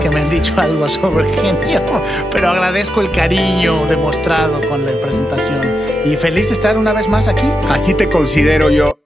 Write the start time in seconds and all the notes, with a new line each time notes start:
Already playing: C2 C3 E3 G3 D4 E4 A4
0.12 G4, claves
0.36 D2 G4
0.62 G4 D5, muted steel-string acoustic guitar stroke, claves
0.87 F4 A4
1.12 G1 D3 A3 C4 F4 A4
1.37 A3 C4 D4 F4 B4
1.61 B2 D3 G3 B3 G4, claves
1.87 B4 D5
2.36 D2 G4, claves
2.62 muted steel-string acoustic guitar stroke
2.87 B4
3.11 C2 D3 G3 B3 G4
3.36 D3 G3 B3 E4 G4, claves
3.61 C3 E3 A3 C4 E4 A4
3.89 B4
4.12 G4, claves
4.36 A1 A4
4.62 A4 E5, muted steel-string acoustic guitar stroke, claves
4.88 A4 C5
5.11 F1 E3 A3 C4 E4
5.36 A3 C4 E4 F4
5.60 C3 A3 C4 F4 A4, claves
5.87 C4 B4
6.37 G1 G4 A4, claves
6.62 A4, muted steel-string acoustic guitar stroke
6.88 A4
7.11 G1 D3 G3 B3 G4
7.36 G3 B3 D4 G4, claves
7.60 C3 E3 G3 D4 E4 G4
7.88 A4
8.11 G4, claves
8.36 F1 G4
8.61 C5, muted steel-string acoustic guitar stroke, claves
8.86 A4